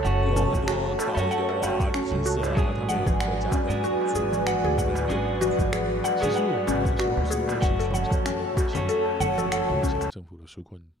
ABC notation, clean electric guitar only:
X:1
M:4/4
L:1/16
Q:"Swing 16ths" 1/4=95
K:F#m
V:1 name="Clean electric guitar"
[A,CF]6- [A,CF] [A,CF]8- [A,CF] | [F,G,B,DG]6- [F,G,B,DG] [F,G,B,DG]8- [F,G,B,DG] | [F,G,B,DG]6- [F,G,B,DG] [F,G,B,DG]8- [F,G,B,DG] | [A,CF]6- [A,CF] [A,CF]8- [A,CF] |]